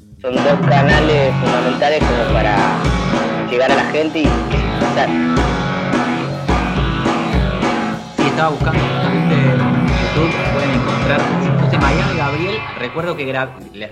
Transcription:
0.35 snare
0.48 high tom
0.62 mid tom
0.76 floor tom
0.89 F#2 C#3 F#3, kick, snare, open hi-hat
1.44 E3 B3 E4, snare, open hi-hat
1.72 F#2 C#3
1.99 F#2 C#3 F#3, kick, snare, open hi-hat
2.28 A2 E3 A3, kick
2.56 snare, open hi-hat
2.83 F#2 C#3 F#3, kick, crash
3.11 A2 E3 A3, snare
3.68 snare, open hi-hat
4.24 kick, snare, open hi-hat
4.51 A2 E3 A3, kick
4.79 F#2 C#3, snare, open hi-hat
5.07 E3 B3 E4
5.36 F#2 C#3 F#3, kick, snare, crash
5.92 E3 B3 E4, snare, open hi-hat
6.20 F#2 C#3
6.47 F#2 C#3 F#3, kick, snare, open hi-hat
6.76 A2 E3 A3, kick
7.05 snare, open hi-hat
7.32 F#2 C#3 F#3, kick
7.60 A2 E3 A3, snare, open hi-hat
8.18 snare, open hi-hat
8.60 kick
8.73 B2 F#3 B3, kick, snare
9.03 high tom
9.31 mid tom
9.45 mid tom
9.59 floor tom
9.73 floor tom
9.86 F#2 C#3 F#3 A#3, kick, crash
9.90 C#4
10.16 kick, crash
10.31 crash
10.45 kick, crash
10.59 crash
10.73 kick, crash
10.88 crash
11.01 kick, crash
11.17 snare
11.30 high tom
11.45 mid tom
11.58 mid tom
11.73 floor tom
11.80 F#2 C#3 F#3 A#3, kick, snare, crash
11.84 C#4

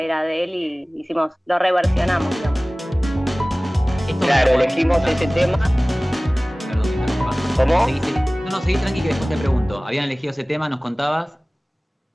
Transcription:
1.83 F#1 C#3 F#3 A3 E4, kick, closed hi-hat
1.97 snare
2.08 C#4, snare, closed hi-hat
2.20 F#2, snare
2.32 A3, snare, closed hi-hat
2.44 kick, low conga
2.55 F#3, snare, closed hi-hat
2.79 E3, closed hi-hat
2.92 kick
3.03 C#4, snare, closed hi-hat, high conga
3.16 F#1
3.27 A3, snare, closed hi-hat
3.40 B5, high bongo, low conga
3.51 F#2, snare, closed hi-hat
3.64 snare, high bongo
3.74 F#1 D#3, kick, closed hi-hat
3.87 F#3, snare
3.98 A3, open hi-hat
4.11 F#2
4.22 A3, snare, closed hi-hat
4.35 F#5, kick, low conga
4.45 C#4 E5, closed hi-hat, high bongo
4.59 E5
4.70 closed hi-hat
4.83 kick
4.93 F#1 F#3 E5, closed hi-hat, high conga
5.06 B3, snare
5.17 A3, closed hi-hat
5.30 E3, snare
5.41 snare, closed hi-hat, low conga
5.54 E3, kick, high bongo
5.65 B1 F#3 B3, kick, closed hi-hat
5.78 snare
5.89 F#4, snare, closed hi-hat
6.02 F#1, snare
6.13 D#4, snare, closed hi-hat
6.25 kick, low conga
6.36 B3, snare, closed hi-hat
6.60 A3, closed hi-hat
6.73 kick
6.83 F#4, snare, closed hi-hat, high conga
6.97 B1
7.08 D#4, snare, closed hi-hat
7.20 B5, high bongo, low conga
7.31 F#1, snare, closed hi-hat
7.38 snare, closed hi-hat
7.44 snare, closed hi-hat, high bongo
7.50 snare, closed hi-hat
7.55 B1, kick, closed hi-hat
7.68 B3, snare
7.79 D#4, open hi-hat
7.92 F#1
8.03 D#4, snare, closed hi-hat
8.16 F#5, kick, low conga
8.27 F#4, closed hi-hat, high bongo
8.51 closed hi-hat
8.63 kick
8.74 B1 B3, snare, high conga
8.87 D#4, closed hi-hat
8.98 F#1 D#4, snare
9.11 A3, snare
9.22 D#2, closed hi-hat, low conga
9.35 A3, snare, high bongo
9.46 F#1 F#3, kick

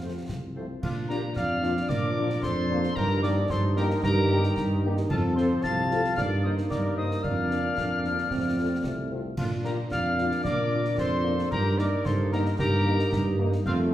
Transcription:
Already playing: F2 F4 F5
0.02 F3 A3 C4 F4 A4 C5
0.29 C2, concert bass drum, snare
0.55 F3 A3 C4 F4 A4 C5
0.82 A#2 F3 D4 F4 F5, concert bass drum, crash
1.08 A#3 D4 F4 G4 A#4 A#5, snare
1.36 F2 D5 F5 F6, concert bass drum, snare
1.63 A#3 D4 F4, snare
1.77 snare
1.89 A#2 A#4 D5 D6, concert bass drum, snare
2.17 A#3 D4 F4
2.30 snare
2.42 F2 A4 C5 C6, concert bass drum, snare
2.70 A#3 D4 F4
2.83 snare
2.96 G2 D#4 G4 A#4 A#5, concert bass drum, crash
3.22 A#3 D#4 G4 A#4 D5 D6, snare
3.50 G2 A4 C5 C6, concert bass drum, snare
3.76 A#3 D#4 G4 A#4 A#5, snare
3.90 snare
4.03 G2 D#3 G4 A#4 A#5, concert bass drum, snare
4.31 A#3 D#4 G4
4.43 snare
4.57 G2, concert bass drum, snare
4.84 A#3 D#4 G4
4.97 snare
5.09 F2 F3 C4 F4 A4 A5, concert bass drum, crash
5.35 C4 F4 A4 C5 C6, snare
5.63 C2 F5 A5 A6, concert bass drum, snare
5.91 C4 F4 A4, snare
6.04 snare
6.16 G2 A#3 D#4 D5 F5 F6, concert bass drum, snare
6.43 A#3 D#4 A#4 C5 D#5 D#6
6.58 snare
6.70 G2 A#4 D5 D6, concert bass drum, snare
6.97 A#3 D#4 A#4 C5 D#5 D#6
7.11 snare
7.23 F2 D4 D5 F5 F6, concert bass drum, crash
7.51 A#3 D4 A#4, snare
7.77 F2 D3, concert bass drum, snare
8.04 F3 A#3 D4 A#4, snare
8.18 snare
8.30 F2 A3 C4, concert bass drum, snare
8.58 A3 C4 F4
8.84 C2 A3, concert bass drum, snare
9.11 A3 C4 F4
9.37 A#2 A#3 D4 F4 F5, concert bass drum, crash
9.64 A#3 D4 F4 G4 A#4 A#5, snare
9.90 F2 D5 F5 F6, concert bass drum, snare
10.18 A#3 D4 F4, snare
10.31 snare
10.44 A#2 A#4 D5 D6, concert bass drum, snare
10.72 A#3 D4 F4
10.85 snare
10.98 F2 A4 C5 C6, concert bass drum, snare
11.24 A#3 D4 F4
11.39 snare
11.51 G2 A#3 D#4 G4 A#4 A#5, concert bass drum, crash
11.78 A#3 D#4 A#4 D5 D6, snare
12.05 G2 A4 C5 C6, concert bass drum, snare
12.32 A#3 D#4 G4 A#4 A#5, snare
12.45 snare
12.59 G2 G4 A#4 A#5, concert bass drum, snare
12.86 A#3 D#4
12.99 snare
13.12 G2, concert bass drum, snare
13.39 A#3 D#4
13.52 snare
13.65 F2 A3 C4 F4 F5, concert bass drum, crash

